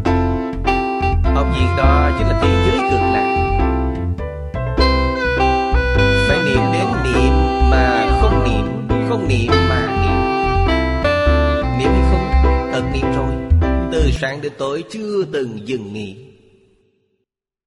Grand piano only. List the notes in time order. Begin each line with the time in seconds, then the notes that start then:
0.05 C4 E4 F4 A4
0.64 C4 E4 F4 A4
1.24 C4 F4 A4 E5
1.82 C4 E4 F4 C5
2.41 C4 E4 F4 B4
3.00 C4 E4 F4 A4
3.58 C4 E4 F4 A4
4.19 B4 D5
4.55 C5 E5
4.67 A4 C5
4.77 C4 E4 G4 B4
5.36 C4 E4 G4 C5
5.95 C4 E4 G4 B4
6.54 C4 E4 G4 B4
7.13 C4 E4 G4 B4
7.72 C4 E4 G4 B4
8.30 C4 E4 G4 B4
8.89 C4 E4 G4 B4
9.48 C4 E4 F4 A4
10.07 C4 E4 F4 A4
10.66 C4 E4 F4 A4
11.25 C4 E4 F4 A4
11.84 C4 E4 G4 B4
12.43 C4 E4 G4 B4
13.02 C4 E4 G4 B4
13.61 C4 E4 G4 D5